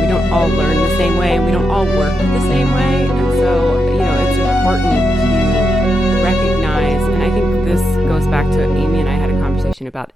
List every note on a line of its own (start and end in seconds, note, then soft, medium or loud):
0.00 2.21 E1 medium
0.00 2.16 E2 medium
0.00 0.28 B2 medium
0.00 0.21 G3 medium
0.00 0.20 G4 medium
0.00 0.39 E5 loud
0.10 0.58 G3 medium
0.19 0.41 F#3 medium
0.19 0.40 F#4 medium
0.40 0.67 G3 medium
0.40 0.89 F#4 medium
0.40 0.64 G4 medium
0.40 1.31 C#5 loud
0.62 0.89 F#3 medium
0.62 0.87 F#4 medium
0.69 1.18 B4 medium
0.85 1.11 G3 medium
0.85 1.10 G4 medium
1.00 1.49 G4 medium
1.08 1.31 F#3 medium
1.08 1.30 F#4 medium
1.30 1.56 G3 medium
1.30 1.56 G4 medium
1.30 1.76 B4 loud
1.30 1.78 F#5 medium
1.54 1.78 F#3 medium
1.54 1.79 F#4 medium
1.60 2.08 G4 medium
1.76 2.01 G3 medium
1.76 2.01 G4 medium
1.76 2.21 D5 loud
1.89 2.20 F#4 medium
2.00 2.21 F#3 medium
2.00 2.21 F#4 medium
2.19 4.94 F#1 medium
2.19 4.87 F#2 medium
2.19 2.45 B3 medium
2.19 2.44 C#4 medium
2.19 3.10 C#5 loud
2.43 2.66 C#4 medium
2.43 2.67 F#4 medium
2.49 2.97 C#3 medium
2.65 2.89 B3 medium
2.65 2.90 C#4 medium
2.78 3.27 F#3 medium
2.88 3.09 C#4 medium
2.88 3.09 F#4 medium
3.08 3.34 B3 medium
3.08 3.35 C#4 medium
3.08 3.57 F#4 medium
3.08 4.00 B4 loud
3.32 3.56 C#4 medium
3.32 3.58 F#4 medium
3.39 3.88 B4 medium
3.54 3.81 B3 medium
3.54 3.80 C#4 medium
3.69 4.18 F#4 medium
3.79 4.00 C#4 medium
3.79 4.01 F#4 medium
4.00 4.26 B3 medium
4.00 4.25 C#4 medium
4.00 4.45 C#5 loud
4.00 4.49 F#5 medium
4.24 4.47 C#4 medium
4.24 4.48 F#4 medium
4.30 4.79 F#4 medium
4.46 4.70 B3 medium
4.46 4.72 C#4 medium
4.46 4.92 F#5 loud
4.60 4.91 F#3 medium
4.69 4.90 C#4 medium
4.69 4.92 F#4 medium
4.91 7.72 E1 medium
4.91 7.67 E2 medium
4.91 6.71 G3 medium
4.91 6.72 F#4 medium
4.91 5.84 E5 loud
5.22 5.71 B2 medium
5.53 6.02 G3 medium
5.82 6.32 F#4 medium
5.82 6.76 C#5 loud
6.13 6.63 B4 medium
6.44 6.94 G4 medium
6.75 7.73 G3 medium
6.75 7.70 F#4 medium
6.75 7.72 B4 loud
6.75 7.26 F#5 medium
7.07 7.58 G4 medium
7.39 7.72 F#4 medium
7.70 9.73 F#1 medium
7.70 9.73 F#2 medium
7.70 9.73 F#3 medium
7.70 9.73 F#4 medium
7.70 9.73 A#4 medium
8.04 8.56 C#3 soft
8.36 8.88 F#3 soft
8.69 9.20 C#4 medium
9.01 9.52 F#4 soft
9.32 9.73 C#4 soft
9.64 9.73 C#5 medium